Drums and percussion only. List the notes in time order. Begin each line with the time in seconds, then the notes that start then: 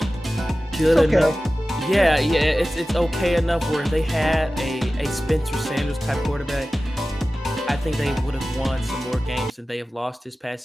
0.01 kick, snare, closed hi-hat, tambourine
0.14 closed hi-hat
0.24 open hi-hat, tambourine
0.38 closed hi-hat, tambourine, high conga, low conga
0.49 kick, closed hi-hat, tambourine, high woodblock
0.73 open hi-hat, tambourine, low conga
0.86 closed hi-hat, tambourine
0.97 kick, snare, closed hi-hat, tambourine
1.09 closed hi-hat, high conga
1.21 open hi-hat, tambourine, low conga
1.34 closed hi-hat, tambourine
1.45 kick, closed hi-hat, tambourine
1.69 open hi-hat, tambourine, high conga, high woodblock
1.81 closed hi-hat, tambourine
1.93 kick, snare, closed hi-hat
2.06 closed hi-hat
2.17 open hi-hat, tambourine
2.30 closed hi-hat, tambourine, high conga, low conga
2.41 kick, closed hi-hat, tambourine, high woodblock
2.64 open hi-hat, tambourine
2.78 closed hi-hat, tambourine
2.89 kick, snare, closed hi-hat, tambourine
3.02 closed hi-hat, high conga
3.13 open hi-hat, tambourine
3.26 closed hi-hat, tambourine
3.37 kick, closed hi-hat, tambourine
3.50 snare
3.61 open hi-hat, tambourine, high conga, high woodblock
3.74 closed hi-hat, tambourine
3.85 kick, snare, closed hi-hat, tambourine
3.98 closed hi-hat
4.09 open hi-hat, tambourine
4.21 closed hi-hat, tambourine, high conga, low conga
4.32 kick, closed hi-hat, tambourine, high woodblock
4.57 open hi-hat, tambourine, low conga, high woodblock
4.69 closed hi-hat, tambourine
4.81 kick, snare, closed hi-hat
4.94 closed hi-hat, high conga
5.05 open hi-hat, tambourine, low conga
5.18 closed hi-hat, tambourine
5.29 kick, closed hi-hat, tambourine
5.53 open hi-hat, tambourine, high conga, high woodblock
5.65 closed hi-hat, tambourine
5.77 kick, snare, closed hi-hat, tambourine
5.90 closed hi-hat
6.01 open hi-hat, tambourine
6.13 closed hi-hat, tambourine, high conga, low conga
6.25 kick, closed hi-hat, tambourine, high woodblock
6.49 open hi-hat, tambourine
6.62 closed hi-hat, tambourine
6.73 kick, snare, closed hi-hat, tambourine
6.86 closed hi-hat, high conga
6.97 open hi-hat, tambourine
7.09 closed hi-hat, tambourine
7.21 kick, closed hi-hat, tambourine
7.34 snare
7.45 open hi-hat, tambourine, high conga, high woodblock
7.58 closed hi-hat, tambourine
7.69 kick, snare, closed hi-hat, tambourine
7.82 closed hi-hat
7.93 open hi-hat, tambourine
8.06 closed hi-hat, tambourine, high conga, low conga
8.17 kick, closed hi-hat, tambourine, high woodblock
8.41 open hi-hat, tambourine, low conga
8.54 closed hi-hat, tambourine
8.65 kick, snare, closed hi-hat, tambourine
8.78 closed hi-hat, high conga
8.89 open hi-hat, tambourine, low conga
9.01 closed hi-hat, tambourine
9.13 kick, closed hi-hat, tambourine
9.37 open hi-hat, tambourine, high conga, high woodblock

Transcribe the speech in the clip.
good okay. enough. Yeah, yeah, it's it's okay enough where they had a a Spencer Sanders type quarterback. I think they would have won some more games than they have lost this past